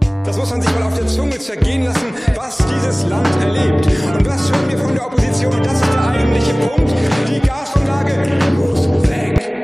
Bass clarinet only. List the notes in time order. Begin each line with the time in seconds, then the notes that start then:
0.02 G2
0.52 F2
0.99 D2
1.62 F2
2.60 G2
3.10 F#2
3.57 F2
4.20 F#2
5.18 G2
5.68 F2
6.15 D2
6.78 F2
7.76 G2
8.26 F#2
8.73 F2